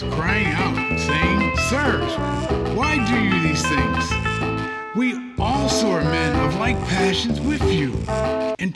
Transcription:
Already playing: B1 B3 E4 G#4
0.11 E5, short guiro
0.26 A1 A4, bombo low, high conga, long guiro
0.43 G4, high conga
0.58 C4 E4 G4 A4, bombo rim, high conga, short guiro
0.74 A4, short guiro
0.90 E2, high conga, long guiro
1.09 C5
1.22 E2 C4 E4 A4, bombo low, bombo rim, high conga, short guiro
1.38 C5, bombo rim, short guiro
1.54 E1 E5, bombo low, high conga, long guiro
1.73 D5
1.85 B3 E4 G#4, bombo rim, high conga, short guiro
2.01 F4, short guiro
2.08 E4
2.16 B1 D4, high conga, long guiro
2.33 high conga
2.42 E4
2.49 B1 B3 E4 G#4, bombo low, bombo rim, high conga, short guiro
2.65 bombo rim, short guiro
2.81 A1 A4, bombo low, high conga, long guiro
2.99 G4
3.12 C4 E4 G4 A4, bombo rim, high conga, short guiro
3.29 A4, short guiro
3.45 E2, high conga, long guiro
3.61 C5, high conga
3.77 E2 C4 E4 A4, bombo low, bombo rim, high conga, short guiro
3.93 C5, bombo rim, short guiro
4.09 A1 A4, bombo low, high conga, long guiro
4.25 A4, high conga
4.41 C4 E4 A4, bombo rim, high conga, short guiro
4.57 short guiro
5.37 A1, bombo low, long guiro
5.54 C2 A3, bombo rim
5.69 C4 E4 A4, bombo rim, high conga, short guiro
5.85 short guiro
6.01 E2 B3, long guiro
6.33 A1 C4 E4 A4, bombo low, bombo rim, high conga, short guiro
6.51 G3, short guiro
6.66 G1, bombo low, long guiro
6.81 B1, bombo rim
6.96 B3 D4 G4, bombo rim, high conga, short guiro
7.13 low conga, short guiro
7.29 D2, long guiro
7.45 high conga
7.60 G1 B3 D4 G4, bombo low, bombo rim, high conga, low conga, short guiro
7.77 short guiro
7.93 A1, bombo low, long guiro
8.08 C2 A3, bombo rim
8.24 C4 E4 A4, bombo rim, high conga, short guiro
8.40 short guiro

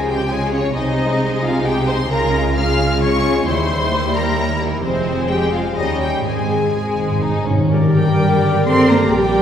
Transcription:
Already playing: C#2 C#3 F3 G#3 F4
0.08 C#4 G4 G5
0.29 G#3 F4 G#4 C#5 G#5
0.52 C#4 F4 C#5
0.74 C2 C3 G#3 D#4 D#5
0.98 C4
1.21 D#4
1.43 G#3 F4 F5
1.65 G4 G#4 G5
1.88 D#4 C5 C6
2.10 C#2 C#3 G#3 F4 A#4 A#5
2.34 G#3
2.56 G#3 F4 F5 F6
2.79 G#4
3.02 G#3 F4 C#5 C#6
3.25 F4
3.46 D#2 D#3 G3 E4 C5 C6
3.70 G3
3.93 E4
4.16 G4 A#4 A#5
4.39 C#5
4.61 A#3 E4 A#4
4.84 F1 F2 F3 G#3 C4 C5
5.08 G#3
5.30 F4 G4 G5
5.53 F4 G#4 F5
5.76 D#2 D#3 G3 C#4 D#4 D#5
6.01 C#4 G4 G5
6.25 G#1 G#2 G#3 C4 G#4 G#5
6.34 G#2
6.41 G#2
6.49 G#2 D#3
6.57 G#2
6.65 G#2
6.73 G#2 G#3 C4
6.81 G#2
6.89 G#2
6.96 G#2
7.00 G#2 G#4
7.11 G#2
7.19 G#2 D#4
7.23 G#2 C4
7.35 G#2
7.42 G#2
7.47 G#3 C#4
7.51 G#2
7.58 G#2
7.71 G2 G4 A#4 D5
7.89 D3
7.95 G3 G5
8.05 D4
8.20 A#3 A#4
8.36 D3
8.52 A#3
8.66 C4 A4 C6
8.83 A#3
8.90 A#3 A#5
8.99 G4
9.12 A#1 A#2 G3 G4 D5 G5

